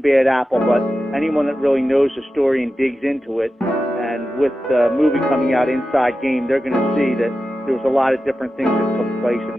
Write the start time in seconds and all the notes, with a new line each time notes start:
0.53 F#3 A3 C#4
0.59 E4 G#4
3.61 G3 B3 D4
3.66 E4 F#4
4.64 B4
4.80 C#5
5.04 B4
5.14 E3 B3
5.19 C#4 D#4 G#4
6.70 F#3 A3 C#4 E4
6.74 G#4
8.62 F#3 A3 C#4 E4 G#4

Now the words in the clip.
bad apple, but anyone that really knows the story and digs into it, and with the movie coming out Inside Game, they're going to see that there was a lot of different things that took place, and